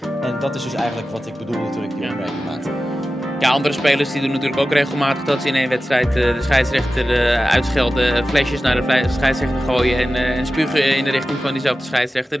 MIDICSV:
0, 0, Header, 1, 7, 480
1, 0, Start_track
1, 0, Tempo, 750000
1, 22, Time_signature, 4, 2, 24, 8
1, 7668, End_track
2, 0, Start_track
2, 0, Title_t, "String section"
2, 0, Program_c, 0, 48
2, 23, Note_on_c, 0, 51, 69
2, 24, Note_on_c, 0, 60, 77
2, 24, Note_on_c, 0, 74, 70
2, 24, Note_on_c, 0, 82, 83
2, 973, Note_off_c, 0, 51, 0
2, 973, Note_off_c, 0, 82, 0
2, 982, Note_on_c, 0, 67, 72
2, 1686, Note_off_c, 0, 60, 0
2, 1686, Note_off_c, 0, 74, 0
2, 1697, Note_on_c, 0, 77, 70
2, 1698, Note_on_c, 0, 63, 77
2, 1699, Note_on_c, 0, 81, 86
2, 3836, Note_off_c, 0, 67, 0
2, 3838, Note_off_c, 0, 63, 0
2, 3838, Note_off_c, 0, 77, 0
2, 3839, Note_off_c, 0, 81, 0
2, 3862, Note_on_c, 0, 51, 76
2, 3862, Note_on_c, 0, 72, 74
2, 3862, Note_on_c, 0, 74, 70
2, 3862, Note_on_c, 0, 82, 85
2, 4812, Note_off_c, 0, 51, 0
2, 4812, Note_off_c, 0, 72, 0
2, 4821, Note_on_c, 0, 67, 76
2, 4821, Note_on_c, 0, 72, 69
2, 5525, Note_off_c, 0, 74, 0
2, 5525, Note_off_c, 0, 82, 0
2, 5534, Note_off_c, 0, 72, 0
2, 5541, Note_on_c, 0, 77, 74
2, 5542, Note_on_c, 0, 75, 72
2, 5542, Note_on_c, 0, 81, 87
2, 7668, Note_off_c, 0, 67, 0
2, 7668, Note_off_c, 0, 75, 0
2, 7668, Note_off_c, 0, 77, 0
2, 7668, Note_off_c, 0, 81, 0
2, 7668, End_track
3, 0, Start_track
3, 0, Title_t, "Clean electric guitar"
3, 0, Program_c, 1, 27
3, 140, Note_on_c, 1, 48, 85
3, 143, Note_on_c, 1, 62, 72
3, 148, Note_on_c, 1, 63, 69
3, 149, Note_on_c, 1, 70, 97
3, 561, Note_off_c, 1, 48, 0
3, 563, Note_off_c, 1, 62, 0
3, 564, Note_off_c, 1, 63, 0
3, 565, Note_off_c, 1, 70, 0
3, 975, Note_on_c, 1, 46, 82
3, 978, Note_on_c, 1, 62, 76
3, 981, Note_on_c, 1, 67, 75
3, 985, Note_on_c, 1, 72, 90
3, 1102, Note_off_c, 1, 46, 0
3, 1103, Note_off_c, 1, 62, 0
3, 1105, Note_off_c, 1, 67, 0
3, 1107, Note_off_c, 1, 72, 0
3, 1340, Note_on_c, 1, 46, 81
3, 1342, Note_on_c, 1, 62, 75
3, 1347, Note_on_c, 1, 67, 65
3, 1349, Note_on_c, 1, 69, 91
3, 1641, Note_off_c, 1, 46, 0
3, 1642, Note_off_c, 1, 62, 0
3, 1643, Note_off_c, 1, 67, 0
3, 1645, Note_off_c, 1, 69, 0
3, 1697, Note_on_c, 1, 53, 85
3, 1701, Note_on_c, 1, 63, 63
3, 1702, Note_on_c, 1, 67, 80
3, 1707, Note_on_c, 1, 69, 84
3, 1989, Note_off_c, 1, 53, 0
3, 1990, Note_off_c, 1, 63, 0
3, 1992, Note_off_c, 1, 67, 0
3, 1993, Note_off_c, 1, 69, 0
3, 2061, Note_on_c, 1, 53, 86
3, 2064, Note_on_c, 1, 63, 78
3, 2068, Note_on_c, 1, 67, 69
3, 2070, Note_on_c, 1, 69, 94
3, 2481, Note_off_c, 1, 53, 0
3, 2483, Note_off_c, 1, 63, 0
3, 2484, Note_off_c, 1, 67, 0
3, 2486, Note_off_c, 1, 69, 0
3, 2898, Note_on_c, 1, 53, 82
3, 2900, Note_on_c, 1, 63, 80
3, 2904, Note_on_c, 1, 67, 65
3, 2905, Note_on_c, 1, 72, 93
3, 3023, Note_off_c, 1, 53, 0
3, 3025, Note_off_c, 1, 63, 0
3, 3026, Note_off_c, 1, 67, 0
3, 3027, Note_off_c, 1, 72, 0
3, 3260, Note_on_c, 1, 53, 83
3, 3263, Note_on_c, 1, 63, 76
3, 3266, Note_on_c, 1, 67, 76
3, 3269, Note_on_c, 1, 69, 91
3, 3561, Note_off_c, 1, 53, 0
3, 3563, Note_off_c, 1, 63, 0
3, 3564, Note_off_c, 1, 67, 0
3, 3566, Note_off_c, 1, 69, 0
3, 3980, Note_on_c, 1, 62, 88
3, 3984, Note_on_c, 1, 63, 80
3, 3989, Note_on_c, 1, 70, 98
3, 4401, Note_off_c, 1, 62, 0
3, 4403, Note_off_c, 1, 63, 0
3, 4405, Note_off_c, 1, 70, 0
3, 4815, Note_on_c, 1, 60, 85
3, 4819, Note_on_c, 1, 62, 76
3, 4824, Note_on_c, 1, 67, 93
3, 4942, Note_off_c, 1, 60, 0
3, 4944, Note_off_c, 1, 62, 0
3, 4946, Note_off_c, 1, 67, 0
3, 5183, Note_on_c, 1, 60, 83
3, 5186, Note_on_c, 1, 62, 79
3, 5191, Note_on_c, 1, 67, 92
3, 5482, Note_off_c, 1, 60, 0
3, 5484, Note_off_c, 1, 62, 0
3, 5486, Note_off_c, 1, 67, 0
3, 5540, Note_on_c, 1, 57, 89
3, 5544, Note_on_c, 1, 63, 82
3, 5549, Note_on_c, 1, 67, 96
3, 5830, Note_off_c, 1, 57, 0
3, 5832, Note_off_c, 1, 63, 0
3, 5835, Note_off_c, 1, 67, 0
3, 5901, Note_on_c, 1, 57, 88
3, 5906, Note_on_c, 1, 63, 80
3, 5910, Note_on_c, 1, 67, 99
3, 6322, Note_off_c, 1, 57, 0
3, 6324, Note_off_c, 1, 63, 0
3, 6326, Note_off_c, 1, 67, 0
3, 6739, Note_on_c, 1, 57, 84
3, 6743, Note_on_c, 1, 63, 79
3, 6747, Note_on_c, 1, 67, 93
3, 6864, Note_off_c, 1, 57, 0
3, 6866, Note_off_c, 1, 63, 0
3, 6868, Note_off_c, 1, 67, 0
3, 7101, Note_on_c, 1, 57, 81
3, 7106, Note_on_c, 1, 63, 71
3, 7109, Note_on_c, 1, 65, 92
3, 7402, Note_off_c, 1, 57, 0
3, 7403, Note_off_c, 1, 63, 0
3, 7405, Note_off_c, 1, 65, 0
3, 7668, End_track
4, 0, Start_track
4, 0, Title_t, "Tine electric piano"
4, 0, Program_c, 2, 4
4, 12, Note_on_c, 2, 51, 78
4, 20, Note_on_c, 2, 55, 71
4, 25, Note_on_c, 2, 58, 70
4, 31, Note_on_c, 2, 74, 83
4, 134, Control_c, 2, 64, 127
4, 931, Note_off_c, 2, 51, 0
4, 934, Note_off_c, 2, 55, 0
4, 937, Note_off_c, 2, 58, 0
4, 940, Note_off_c, 2, 74, 0
4, 970, Note_on_c, 2, 53, 81
4, 978, Note_on_c, 2, 55, 74
4, 984, Note_on_c, 2, 60, 74
4, 989, Control_c, 2, 64, 0
4, 990, Note_on_c, 2, 62, 88
4, 1087, Control_c, 2, 64, 127
4, 1649, Note_off_c, 2, 53, 0
4, 1653, Note_off_c, 2, 55, 0
4, 1656, Note_off_c, 2, 60, 0
4, 1659, Note_off_c, 2, 62, 0
4, 1694, Note_on_c, 2, 51, 88
4, 1700, Note_on_c, 2, 55, 80
4, 1706, Note_on_c, 2, 57, 80
4, 1710, Control_c, 2, 64, 0
4, 1712, Note_on_c, 2, 60, 98
4, 1838, Control_c, 2, 64, 127
4, 3811, Note_off_c, 2, 51, 0
4, 3814, Note_off_c, 2, 55, 0
4, 3818, Note_off_c, 2, 57, 0
4, 3820, Note_off_c, 2, 60, 0
4, 3853, Note_on_c, 2, 51, 76
4, 3859, Note_on_c, 2, 55, 72
4, 3867, Note_on_c, 2, 58, 71
4, 3870, Control_c, 2, 64, 0
4, 3872, Note_on_c, 2, 74, 84
4, 3998, Control_c, 2, 64, 127
4, 4771, Note_off_c, 2, 51, 0
4, 4774, Note_off_c, 2, 55, 0
4, 4778, Note_off_c, 2, 58, 0
4, 4781, Note_off_c, 2, 74, 0
4, 4813, Note_on_c, 2, 53, 81
4, 4819, Note_on_c, 2, 55, 75
4, 4826, Note_on_c, 2, 60, 73
4, 4829, Control_c, 2, 64, 0
4, 4832, Note_on_c, 2, 62, 92
4, 4927, Control_c, 2, 64, 127
4, 5491, Note_off_c, 2, 53, 0
4, 5494, Note_off_c, 2, 55, 0
4, 5498, Note_off_c, 2, 60, 0
4, 5500, Note_off_c, 2, 62, 0
4, 5533, Note_on_c, 2, 51, 89
4, 5540, Note_on_c, 2, 55, 82
4, 5545, Note_on_c, 2, 57, 80
4, 5551, Control_c, 2, 64, 0
4, 5553, Note_on_c, 2, 60, 99
4, 5642, Control_c, 2, 64, 127
4, 7651, Note_off_c, 2, 51, 0
4, 7654, Note_off_c, 2, 55, 0
4, 7657, Note_off_c, 2, 57, 0
4, 7661, Note_off_c, 2, 60, 0
4, 7668, End_track
5, 0, Start_track
5, 0, Title_t, "FM bass"
5, 0, Program_c, 3, 39
5, 3862, Note_on_c, 3, 36, 98
5, 4046, Note_off_c, 3, 36, 0
5, 4102, Note_on_c, 3, 36, 84
5, 4286, Note_off_c, 3, 36, 0
5, 4342, Note_on_c, 3, 34, 103
5, 4777, Note_off_c, 3, 34, 0
5, 4823, Note_on_c, 3, 34, 96
5, 5472, Note_off_c, 3, 34, 0
5, 5545, Note_on_c, 3, 29, 87
5, 5637, Note_off_c, 3, 29, 0
5, 5783, Note_on_c, 3, 29, 95
5, 5967, Note_off_c, 3, 29, 0
5, 6022, Note_on_c, 3, 29, 86
5, 6206, Note_off_c, 3, 29, 0
5, 6262, Note_on_c, 3, 27, 102
5, 6742, Note_off_c, 3, 27, 0
5, 7668, End_track
6, 0, Start_track
6, 0, Title_t, "Muted clean electric guitar strokes"
6, 17, Note_on_c, 9, 29, 104
6, 81, Note_off_c, 9, 29, 0
6, 1218, Note_on_c, 9, 29, 31
6, 1282, Note_off_c, 9, 29, 0
6, 3137, Note_on_c, 9, 29, 33
6, 3201, Note_off_c, 9, 29, 0
6, 3855, Note_on_c, 9, 29, 109
6, 3919, Note_off_c, 9, 29, 0
6, 5058, Note_on_c, 9, 29, 33
6, 5122, Note_off_c, 9, 29, 0
6, 6979, Note_on_c, 9, 29, 32
6, 7043, Note_off_c, 9, 29, 0
6, 7668, End_track
7, 0, Start_track
7, 0, Title_t, "Drums"
7, 23, Note_on_c, 9, 42, 91
7, 87, Note_off_c, 9, 42, 0
7, 146, Note_on_c, 9, 42, 39
7, 210, Note_off_c, 9, 42, 0
7, 264, Note_on_c, 9, 42, 66
7, 328, Note_off_c, 9, 42, 0
7, 387, Note_on_c, 9, 42, 40
7, 451, Note_off_c, 9, 42, 0
7, 503, Note_on_c, 9, 38, 114
7, 503, Note_on_c, 9, 42, 91
7, 567, Note_off_c, 9, 38, 0
7, 567, Note_off_c, 9, 42, 0
7, 626, Note_on_c, 9, 42, 39
7, 690, Note_off_c, 9, 42, 0
7, 743, Note_on_c, 9, 42, 65
7, 807, Note_off_c, 9, 42, 0
7, 865, Note_on_c, 9, 42, 39
7, 929, Note_off_c, 9, 42, 0
7, 982, Note_on_c, 9, 42, 92
7, 1046, Note_off_c, 9, 42, 0
7, 1105, Note_on_c, 9, 42, 39
7, 1169, Note_off_c, 9, 42, 0
7, 1221, Note_on_c, 9, 42, 65
7, 1285, Note_off_c, 9, 42, 0
7, 1346, Note_on_c, 9, 42, 39
7, 1410, Note_off_c, 9, 42, 0
7, 1460, Note_on_c, 9, 38, 111
7, 1460, Note_on_c, 9, 42, 89
7, 1524, Note_off_c, 9, 38, 0
7, 1524, Note_off_c, 9, 42, 0
7, 1584, Note_on_c, 9, 42, 41
7, 1648, Note_off_c, 9, 42, 0
7, 1700, Note_on_c, 9, 42, 39
7, 1764, Note_off_c, 9, 42, 0
7, 1940, Note_on_c, 9, 42, 90
7, 2004, Note_off_c, 9, 42, 0
7, 2064, Note_on_c, 9, 42, 39
7, 2128, Note_off_c, 9, 42, 0
7, 2180, Note_on_c, 9, 42, 66
7, 2244, Note_off_c, 9, 42, 0
7, 2304, Note_on_c, 9, 42, 38
7, 2368, Note_off_c, 9, 42, 0
7, 2420, Note_on_c, 9, 38, 115
7, 2420, Note_on_c, 9, 42, 92
7, 2484, Note_off_c, 9, 38, 0
7, 2484, Note_off_c, 9, 42, 0
7, 2545, Note_on_c, 9, 42, 40
7, 2609, Note_off_c, 9, 42, 0
7, 2662, Note_on_c, 9, 42, 69
7, 2726, Note_off_c, 9, 42, 0
7, 2786, Note_on_c, 9, 42, 39
7, 2850, Note_off_c, 9, 42, 0
7, 2902, Note_on_c, 9, 42, 93
7, 2966, Note_off_c, 9, 42, 0
7, 3025, Note_on_c, 9, 42, 41
7, 3089, Note_off_c, 9, 42, 0
7, 3142, Note_on_c, 9, 38, 62
7, 3142, Note_on_c, 9, 42, 68
7, 3206, Note_off_c, 9, 38, 0
7, 3206, Note_off_c, 9, 42, 0
7, 3266, Note_on_c, 9, 42, 40
7, 3330, Note_off_c, 9, 42, 0
7, 3382, Note_on_c, 9, 38, 114
7, 3382, Note_on_c, 9, 42, 93
7, 3446, Note_off_c, 9, 38, 0
7, 3446, Note_off_c, 9, 42, 0
7, 3506, Note_on_c, 9, 42, 40
7, 3570, Note_off_c, 9, 42, 0
7, 3622, Note_on_c, 9, 42, 39
7, 3686, Note_off_c, 9, 42, 0
7, 3862, Note_on_c, 9, 42, 89
7, 3863, Note_on_c, 9, 36, 124
7, 3926, Note_off_c, 9, 42, 0
7, 3927, Note_off_c, 9, 36, 0
7, 3986, Note_on_c, 9, 42, 38
7, 4050, Note_off_c, 9, 42, 0
7, 4103, Note_on_c, 9, 42, 67
7, 4167, Note_off_c, 9, 42, 0
7, 4227, Note_on_c, 9, 42, 38
7, 4291, Note_off_c, 9, 42, 0
7, 4342, Note_on_c, 9, 38, 119
7, 4342, Note_on_c, 9, 42, 88
7, 4406, Note_off_c, 9, 38, 0
7, 4406, Note_off_c, 9, 42, 0
7, 4467, Note_on_c, 9, 42, 39
7, 4531, Note_off_c, 9, 42, 0
7, 4583, Note_on_c, 9, 42, 68
7, 4647, Note_off_c, 9, 42, 0
7, 4707, Note_on_c, 9, 42, 39
7, 4771, Note_off_c, 9, 42, 0
7, 4823, Note_on_c, 9, 36, 124
7, 4824, Note_on_c, 9, 42, 91
7, 4887, Note_off_c, 9, 36, 0
7, 4888, Note_off_c, 9, 42, 0
7, 4947, Note_on_c, 9, 42, 39
7, 5011, Note_off_c, 9, 42, 0
7, 5063, Note_on_c, 9, 42, 65
7, 5127, Note_off_c, 9, 42, 0
7, 5188, Note_on_c, 9, 42, 40
7, 5252, Note_off_c, 9, 42, 0
7, 5304, Note_on_c, 9, 38, 120
7, 5304, Note_on_c, 9, 42, 90
7, 5368, Note_off_c, 9, 38, 0
7, 5368, Note_off_c, 9, 42, 0
7, 5428, Note_on_c, 9, 42, 41
7, 5492, Note_off_c, 9, 42, 0
7, 5545, Note_on_c, 9, 42, 39
7, 5609, Note_off_c, 9, 42, 0
7, 5784, Note_on_c, 9, 36, 121
7, 5785, Note_on_c, 9, 42, 86
7, 5848, Note_off_c, 9, 36, 0
7, 5849, Note_off_c, 9, 42, 0
7, 5908, Note_on_c, 9, 42, 37
7, 5972, Note_off_c, 9, 42, 0
7, 6025, Note_on_c, 9, 42, 65
7, 6089, Note_off_c, 9, 42, 0
7, 6149, Note_on_c, 9, 42, 38
7, 6213, Note_off_c, 9, 42, 0
7, 6264, Note_on_c, 9, 38, 117
7, 6264, Note_on_c, 9, 42, 88
7, 6328, Note_off_c, 9, 38, 0
7, 6328, Note_off_c, 9, 42, 0
7, 6389, Note_on_c, 9, 42, 38
7, 6453, Note_off_c, 9, 42, 0
7, 6505, Note_on_c, 9, 42, 66
7, 6569, Note_off_c, 9, 42, 0
7, 6629, Note_on_c, 9, 42, 38
7, 6693, Note_off_c, 9, 42, 0
7, 6746, Note_on_c, 9, 42, 87
7, 6810, Note_off_c, 9, 42, 0
7, 6871, Note_on_c, 9, 42, 39
7, 6935, Note_off_c, 9, 42, 0
7, 6985, Note_on_c, 9, 38, 63
7, 6985, Note_on_c, 9, 42, 63
7, 7049, Note_off_c, 9, 38, 0
7, 7049, Note_off_c, 9, 42, 0
7, 7109, Note_on_c, 9, 42, 39
7, 7173, Note_off_c, 9, 42, 0
7, 7225, Note_on_c, 9, 38, 120
7, 7225, Note_on_c, 9, 42, 90
7, 7289, Note_off_c, 9, 38, 0
7, 7289, Note_off_c, 9, 42, 0
7, 7348, Note_on_c, 9, 42, 38
7, 7412, Note_off_c, 9, 42, 0
7, 7464, Note_on_c, 9, 42, 38
7, 7528, Note_off_c, 9, 42, 0
7, 7668, End_track
0, 0, End_of_file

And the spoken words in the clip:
En dat is dus eigenlijk wat ik bedoelde toen ik die Ja. opmerking maakte. Ja, andere spelers die doen natuurlijk ook regelmatig dat ze in één wedstrijd de scheidsrechter uitschelden, flesjes naar de scheidsrechter gooien en, eh, en spugen in de richting van diezelfde scheidsrechter.